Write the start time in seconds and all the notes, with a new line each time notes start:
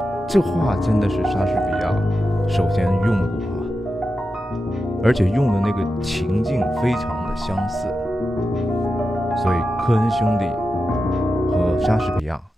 Already playing: A#1 F2 F4 G#4 D5 F5 G#5 D6
0.13 G#4
0.30 F4
0.45 F2
0.61 B1
0.77 F#2
0.93 D#4
1.09 F#4
1.24 F#5
1.40 D#5
1.57 F#5
1.73 F#6
1.89 G#1
2.04 G#2
2.21 F4
2.37 B4
2.53 F5
2.70 B4
2.87 B5
3.03 F6
3.19 A#1
3.36 A#2
3.52 F#4
3.69 A#4
3.85 D#5
4.02 F#5
4.18 A#5
4.34 D#6
4.50 A#1
4.66 F2
4.83 F4
4.98 A#4
5.15 D5
5.32 F5
5.48 A#5
5.64 D6
5.81 D#2
5.97 A#2
6.13 F#4
6.29 A#4
6.46 D#5
6.61 F#5
6.77 A#5
6.93 D#6
7.09 A#5
7.25 D#6
7.42 A#5
7.57 F#5
7.73 D#5
7.89 A#4
8.05 F#4
8.20 A#2
8.37 A#1
8.52 F2
8.68 F4
8.84 G#4
8.99 D5
9.15 F5
9.31 G#5
9.47 D6
9.62 G#5
9.79 D6
9.95 G#5
10.11 F5
10.26 D5
10.42 G#4
10.57 F4
10.73 F2
10.88 B1
11.05 F#2
11.20 D#4
11.36 F#4
11.52 D#5
11.67 F#4
11.84 F#5
12.00 D#6
12.16 G#1